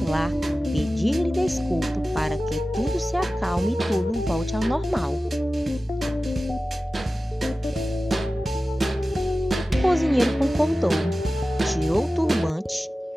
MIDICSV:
0, 0, Header, 1, 4, 480
1, 0, Start_track
1, 0, Key_signature, -1, "minor"
1, 0, Tempo, 349040
1, 1064, Time_signature, 4, 2, 24, 8
1, 17190, End_track
2, 0, Start_track
2, 0, Title_t, "Tonewheel organ"
2, 0, Program_c, 0, 16
2, 107, Note_on_c, 0, 62, 74
2, 901, Note_on_c, 0, 60, 68
2, 912, Note_off_c, 0, 62, 0
2, 1077, Note_off_c, 0, 60, 0
2, 1082, Note_on_c, 0, 57, 65
2, 1559, Note_on_c, 0, 60, 68
2, 1568, Note_off_c, 0, 57, 0
2, 2513, Note_on_c, 0, 62, 67
2, 2542, Note_off_c, 0, 60, 0
2, 2813, Note_on_c, 0, 66, 72
2, 2821, Note_off_c, 0, 62, 0
2, 2977, Note_off_c, 0, 66, 0
2, 2984, Note_on_c, 0, 67, 73
2, 3297, Note_off_c, 0, 67, 0
2, 3301, Note_on_c, 0, 69, 78
2, 3446, Note_on_c, 0, 70, 78
2, 3461, Note_off_c, 0, 69, 0
2, 3768, Note_off_c, 0, 70, 0
2, 3775, Note_on_c, 0, 67, 74
2, 3938, Note_off_c, 0, 67, 0
2, 3947, Note_on_c, 0, 69, 80
2, 4327, Note_off_c, 0, 69, 0
2, 4387, Note_on_c, 0, 68, 57
2, 4434, Note_on_c, 0, 69, 75
2, 4443, Note_off_c, 0, 68, 0
2, 4910, Note_on_c, 0, 70, 80
2, 4925, Note_off_c, 0, 69, 0
2, 5637, Note_off_c, 0, 70, 0
2, 5718, Note_on_c, 0, 67, 75
2, 5867, Note_on_c, 0, 64, 72
2, 5871, Note_off_c, 0, 67, 0
2, 6356, Note_on_c, 0, 67, 73
2, 6362, Note_off_c, 0, 64, 0
2, 6634, Note_off_c, 0, 67, 0
2, 6653, Note_on_c, 0, 65, 78
2, 7264, Note_off_c, 0, 65, 0
2, 7317, Note_on_c, 0, 62, 77
2, 7802, Note_on_c, 0, 60, 72
2, 7808, Note_off_c, 0, 62, 0
2, 7935, Note_off_c, 0, 60, 0
2, 8105, Note_on_c, 0, 65, 75
2, 8265, Note_off_c, 0, 65, 0
2, 8274, Note_on_c, 0, 62, 67
2, 8583, Note_off_c, 0, 62, 0
2, 8603, Note_on_c, 0, 60, 65
2, 9035, Note_off_c, 0, 60, 0
2, 10206, Note_on_c, 0, 60, 60
2, 10338, Note_off_c, 0, 60, 0
2, 10510, Note_on_c, 0, 62, 59
2, 10586, Note_off_c, 0, 62, 0
2, 10667, Note_on_c, 0, 64, 69
2, 11163, Note_off_c, 0, 64, 0
2, 11168, Note_on_c, 0, 67, 75
2, 11606, Note_off_c, 0, 67, 0
2, 11637, Note_on_c, 0, 69, 76
2, 12080, Note_off_c, 0, 69, 0
2, 12129, Note_on_c, 0, 67, 69
2, 12567, Note_off_c, 0, 67, 0
2, 12601, Note_on_c, 0, 66, 77
2, 13080, Note_on_c, 0, 64, 73
2, 13090, Note_off_c, 0, 66, 0
2, 13214, Note_off_c, 0, 64, 0
2, 13389, Note_on_c, 0, 60, 76
2, 14056, Note_on_c, 0, 61, 72
2, 14058, Note_off_c, 0, 60, 0
2, 14353, Note_off_c, 0, 61, 0
2, 14360, Note_on_c, 0, 62, 75
2, 14515, Note_on_c, 0, 64, 76
2, 14528, Note_off_c, 0, 62, 0
2, 14981, Note_on_c, 0, 67, 81
2, 15006, Note_off_c, 0, 64, 0
2, 15479, Note_off_c, 0, 67, 0
2, 15487, Note_on_c, 0, 69, 82
2, 15972, Note_off_c, 0, 69, 0
2, 15972, Note_on_c, 0, 67, 86
2, 16454, Note_off_c, 0, 67, 0
2, 16472, Note_on_c, 0, 65, 79
2, 16943, Note_off_c, 0, 65, 0
2, 16948, Note_on_c, 0, 64, 81
2, 17190, Note_off_c, 0, 64, 0
2, 17190, End_track
3, 0, Start_track
3, 0, Title_t, "Tonewheel organ"
3, 0, Program_c, 1, 16
3, 97, Note_on_c, 1, 31, 68
3, 547, Note_off_c, 1, 31, 0
3, 580, Note_on_c, 1, 37, 60
3, 1029, Note_off_c, 1, 37, 0
3, 1063, Note_on_c, 1, 38, 65
3, 1977, Note_off_c, 1, 38, 0
3, 2024, Note_on_c, 1, 33, 64
3, 2938, Note_off_c, 1, 33, 0
3, 2979, Note_on_c, 1, 31, 65
3, 3895, Note_off_c, 1, 31, 0
3, 3940, Note_on_c, 1, 34, 64
3, 4856, Note_off_c, 1, 34, 0
3, 4905, Note_on_c, 1, 40, 69
3, 5634, Note_off_c, 1, 40, 0
3, 5691, Note_on_c, 1, 32, 54
3, 5856, Note_off_c, 1, 32, 0
3, 5869, Note_on_c, 1, 33, 66
3, 6782, Note_off_c, 1, 33, 0
3, 6822, Note_on_c, 1, 38, 65
3, 7738, Note_off_c, 1, 38, 0
3, 7780, Note_on_c, 1, 33, 65
3, 8697, Note_off_c, 1, 33, 0
3, 8744, Note_on_c, 1, 29, 65
3, 9659, Note_off_c, 1, 29, 0
3, 9707, Note_on_c, 1, 33, 66
3, 10621, Note_off_c, 1, 33, 0
3, 10661, Note_on_c, 1, 33, 75
3, 11578, Note_off_c, 1, 33, 0
3, 11624, Note_on_c, 1, 36, 79
3, 12539, Note_off_c, 1, 36, 0
3, 12587, Note_on_c, 1, 30, 77
3, 13500, Note_off_c, 1, 30, 0
3, 13551, Note_on_c, 1, 37, 75
3, 14462, Note_off_c, 1, 37, 0
3, 14505, Note_on_c, 1, 41, 74
3, 15419, Note_off_c, 1, 41, 0
3, 15468, Note_on_c, 1, 36, 79
3, 16379, Note_off_c, 1, 36, 0
3, 16426, Note_on_c, 1, 40, 73
3, 17190, Note_off_c, 1, 40, 0
3, 17190, End_track
4, 0, Start_track
4, 0, Title_t, "Drums"
4, 97, Note_on_c, 9, 46, 34
4, 101, Note_on_c, 9, 36, 25
4, 234, Note_off_c, 9, 46, 0
4, 238, Note_off_c, 9, 36, 0
4, 583, Note_on_c, 9, 42, 42
4, 586, Note_on_c, 9, 37, 47
4, 721, Note_off_c, 9, 42, 0
4, 723, Note_off_c, 9, 37, 0
4, 889, Note_on_c, 9, 46, 27
4, 1026, Note_off_c, 9, 46, 0
4, 1064, Note_on_c, 9, 46, 32
4, 1066, Note_on_c, 9, 36, 28
4, 1202, Note_off_c, 9, 46, 0
4, 1204, Note_off_c, 9, 36, 0
4, 1546, Note_on_c, 9, 42, 42
4, 1683, Note_off_c, 9, 42, 0
4, 1844, Note_on_c, 9, 46, 29
4, 1982, Note_off_c, 9, 46, 0
4, 2028, Note_on_c, 9, 36, 25
4, 2028, Note_on_c, 9, 46, 34
4, 2165, Note_off_c, 9, 36, 0
4, 2166, Note_off_c, 9, 46, 0
4, 2502, Note_on_c, 9, 42, 42
4, 2505, Note_on_c, 9, 37, 51
4, 2640, Note_off_c, 9, 42, 0
4, 2643, Note_off_c, 9, 37, 0
4, 2809, Note_on_c, 9, 46, 30
4, 2946, Note_off_c, 9, 46, 0
4, 2984, Note_on_c, 9, 46, 36
4, 2986, Note_on_c, 9, 36, 27
4, 3121, Note_off_c, 9, 46, 0
4, 3124, Note_off_c, 9, 36, 0
4, 3461, Note_on_c, 9, 42, 40
4, 3598, Note_off_c, 9, 42, 0
4, 3765, Note_on_c, 9, 46, 29
4, 3902, Note_off_c, 9, 46, 0
4, 3945, Note_on_c, 9, 36, 26
4, 3947, Note_on_c, 9, 46, 33
4, 4083, Note_off_c, 9, 36, 0
4, 4085, Note_off_c, 9, 46, 0
4, 4431, Note_on_c, 9, 42, 42
4, 4434, Note_on_c, 9, 37, 50
4, 4568, Note_off_c, 9, 42, 0
4, 4571, Note_off_c, 9, 37, 0
4, 4731, Note_on_c, 9, 46, 30
4, 4868, Note_off_c, 9, 46, 0
4, 4908, Note_on_c, 9, 36, 28
4, 4911, Note_on_c, 9, 46, 35
4, 5045, Note_off_c, 9, 36, 0
4, 5048, Note_off_c, 9, 46, 0
4, 5214, Note_on_c, 9, 38, 41
4, 5352, Note_off_c, 9, 38, 0
4, 5389, Note_on_c, 9, 42, 42
4, 5527, Note_off_c, 9, 42, 0
4, 5689, Note_on_c, 9, 46, 28
4, 5827, Note_off_c, 9, 46, 0
4, 5867, Note_on_c, 9, 46, 34
4, 5870, Note_on_c, 9, 36, 28
4, 6005, Note_off_c, 9, 46, 0
4, 6007, Note_off_c, 9, 36, 0
4, 6346, Note_on_c, 9, 42, 44
4, 6349, Note_on_c, 9, 37, 50
4, 6484, Note_off_c, 9, 42, 0
4, 6486, Note_off_c, 9, 37, 0
4, 6650, Note_on_c, 9, 46, 29
4, 6788, Note_off_c, 9, 46, 0
4, 6827, Note_on_c, 9, 46, 35
4, 6828, Note_on_c, 9, 36, 26
4, 6965, Note_off_c, 9, 46, 0
4, 6966, Note_off_c, 9, 36, 0
4, 7300, Note_on_c, 9, 42, 42
4, 7437, Note_off_c, 9, 42, 0
4, 7610, Note_on_c, 9, 46, 29
4, 7747, Note_off_c, 9, 46, 0
4, 7788, Note_on_c, 9, 36, 28
4, 7788, Note_on_c, 9, 46, 37
4, 7925, Note_off_c, 9, 36, 0
4, 7925, Note_off_c, 9, 46, 0
4, 8269, Note_on_c, 9, 42, 44
4, 8272, Note_on_c, 9, 37, 49
4, 8407, Note_off_c, 9, 42, 0
4, 8410, Note_off_c, 9, 37, 0
4, 8573, Note_on_c, 9, 46, 30
4, 8710, Note_off_c, 9, 46, 0
4, 8743, Note_on_c, 9, 46, 34
4, 8746, Note_on_c, 9, 36, 27
4, 8880, Note_off_c, 9, 46, 0
4, 8883, Note_off_c, 9, 36, 0
4, 9226, Note_on_c, 9, 42, 42
4, 9363, Note_off_c, 9, 42, 0
4, 9537, Note_on_c, 9, 46, 29
4, 9540, Note_on_c, 9, 38, 27
4, 9675, Note_off_c, 9, 46, 0
4, 9677, Note_off_c, 9, 38, 0
4, 9709, Note_on_c, 9, 36, 26
4, 9711, Note_on_c, 9, 46, 35
4, 9847, Note_off_c, 9, 36, 0
4, 9848, Note_off_c, 9, 46, 0
4, 10191, Note_on_c, 9, 42, 43
4, 10194, Note_on_c, 9, 37, 51
4, 10329, Note_off_c, 9, 42, 0
4, 10332, Note_off_c, 9, 37, 0
4, 10492, Note_on_c, 9, 46, 29
4, 10629, Note_off_c, 9, 46, 0
4, 10669, Note_on_c, 9, 36, 29
4, 10669, Note_on_c, 9, 46, 39
4, 10807, Note_off_c, 9, 36, 0
4, 10807, Note_off_c, 9, 46, 0
4, 11149, Note_on_c, 9, 42, 47
4, 11152, Note_on_c, 9, 38, 59
4, 11287, Note_off_c, 9, 42, 0
4, 11290, Note_off_c, 9, 38, 0
4, 11629, Note_on_c, 9, 46, 41
4, 11630, Note_on_c, 9, 36, 30
4, 11767, Note_off_c, 9, 36, 0
4, 11767, Note_off_c, 9, 46, 0
4, 12108, Note_on_c, 9, 42, 51
4, 12111, Note_on_c, 9, 38, 58
4, 12245, Note_off_c, 9, 42, 0
4, 12248, Note_off_c, 9, 38, 0
4, 12413, Note_on_c, 9, 46, 35
4, 12550, Note_off_c, 9, 46, 0
4, 12586, Note_on_c, 9, 46, 42
4, 12590, Note_on_c, 9, 36, 31
4, 12724, Note_off_c, 9, 46, 0
4, 12727, Note_off_c, 9, 36, 0
4, 13073, Note_on_c, 9, 42, 48
4, 13076, Note_on_c, 9, 38, 60
4, 13211, Note_off_c, 9, 42, 0
4, 13213, Note_off_c, 9, 38, 0
4, 13370, Note_on_c, 9, 36, 70
4, 13370, Note_on_c, 9, 51, 65
4, 13507, Note_off_c, 9, 51, 0
4, 13508, Note_off_c, 9, 36, 0
4, 14024, Note_on_c, 9, 42, 50
4, 14027, Note_on_c, 9, 38, 57
4, 14161, Note_off_c, 9, 42, 0
4, 14164, Note_off_c, 9, 38, 0
4, 14326, Note_on_c, 9, 46, 34
4, 14464, Note_off_c, 9, 46, 0
4, 14506, Note_on_c, 9, 46, 42
4, 14509, Note_on_c, 9, 36, 30
4, 14644, Note_off_c, 9, 46, 0
4, 14647, Note_off_c, 9, 36, 0
4, 14993, Note_on_c, 9, 42, 50
4, 14996, Note_on_c, 9, 38, 62
4, 15131, Note_off_c, 9, 42, 0
4, 15133, Note_off_c, 9, 38, 0
4, 15290, Note_on_c, 9, 46, 36
4, 15428, Note_off_c, 9, 46, 0
4, 15470, Note_on_c, 9, 36, 31
4, 15470, Note_on_c, 9, 46, 43
4, 15607, Note_off_c, 9, 36, 0
4, 15608, Note_off_c, 9, 46, 0
4, 15943, Note_on_c, 9, 42, 49
4, 15946, Note_on_c, 9, 38, 60
4, 16081, Note_off_c, 9, 42, 0
4, 16083, Note_off_c, 9, 38, 0
4, 16249, Note_on_c, 9, 46, 36
4, 16386, Note_off_c, 9, 46, 0
4, 16422, Note_on_c, 9, 46, 40
4, 16428, Note_on_c, 9, 36, 31
4, 16560, Note_off_c, 9, 46, 0
4, 16565, Note_off_c, 9, 36, 0
4, 16906, Note_on_c, 9, 42, 50
4, 16908, Note_on_c, 9, 38, 60
4, 17043, Note_off_c, 9, 42, 0
4, 17046, Note_off_c, 9, 38, 0
4, 17190, End_track
0, 0, End_of_file